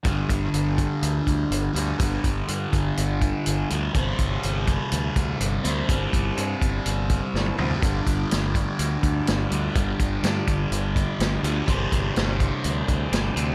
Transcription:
<<
  \new Staff \with { instrumentName = "Tonewheel organ" } { \time 4/4 \key g \major \tempo 4 = 124 << { r1 | r1 | r1 | r1 |
d''1~ | d''1~ | d''1 | } \\ { r1 | r1 | r1 | r1 |
<g d' f' b'>1~ | <g d' f' b'>1 | <g c' c''>1 | } >> }
  \new Staff \with { instrumentName = "Distorted electric guitar" } { \clef bass \time 4/4 \key g \major <g, d g>2.~ <g, d g>8 <g, d g>8 | <g, d g>2.~ <g, d g>8 <g, d g>8 | <c g c'>2.~ <c g c'>8 <c g c'>8 | <c g c'>2.~ <c g c'>8 <c g c'>8 |
<g, d g>2.~ <g, d g>8 <g, d g>8 | <g, d g>2.~ <g, d g>8 <g, d g>8 | <c g c'>2.~ <c g c'>8 <c g c'>8 | }
  \new Staff \with { instrumentName = "Fingered electric bass" } { \clef bass \time 4/4 \key g \major g,,8 g,,8 g,,4 d,8 d,8 g,,8 d,8 | g,,8 g,,8 g,8 g,,8 g,,4 g,,8 d,8 | g,,8 g,,8 g,,4 d,8 d,8 g,,8 d,8 | g,,8 g,,8 g,8 g,,8 g,,4 g,,8 d,8 |
g,,8 g,,8 g,,4 d,8 d,8 g,,8 d,8 | g,,8 g,,8 g,8 g,,8 g,,4 g,,8 d,8 | g,,8 g,,8 g,,4 d,8 d,8 g,,8 d,8 | }
  \new DrumStaff \with { instrumentName = "Drums" } \drummode { \time 4/4 <hh bd>8 <hh bd>8 hh8 <hh bd>8 hh8 <hh bd>8 hh8 hh8 | <hh bd>8 <hh bd>8 hh8 <hh bd>8 hh8 <hh bd>8 hh8 hh8 | <hh bd>8 <hh bd>8 hh8 <hh bd>8 hh8 <hh bd>8 hh8 hh8 | <hh bd>8 <hh bd>8 hh8 <hh bd>8 hh8 <hh bd>8 sn16 tommh16 toml16 tomfh16 |
<hh bd>8 <hh bd>8 <hh sn>8 <hh bd>8 hh8 <hh bd>8 <hh sn>8 hh8 | <hh bd>8 <hh bd>8 <hh sn>8 <hh bd>8 hh8 <hh bd>8 <hh sn>8 hh8 | <hh bd>8 <hh bd>8 <hh sn>8 <hh bd>8 hh8 <hh bd>8 <hh sn>8 hh8 | }
>>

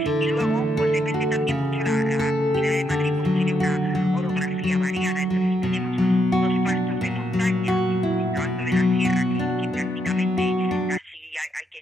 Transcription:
\new Staff \with { instrumentName = "Nylon-string guitar" } { \time 4/4 \key d \major \tempo 4 = 87 << { r4 a'4 r4 a'4 | r4 fis'4 r2 | r4 fis'4 r4 fis'4 | r4 fis'4 r2 | } \\ { d8 a4 fis'8 cis8 a4 g'8 | d8 fis4 fis8 d'8 fis8 fis'8 fis8 | b,8 fis4 d'8 ais,8 fis4 e'8 | b,8 fis4 d'8 b8 fis8 fis'8 d'8 | } >> }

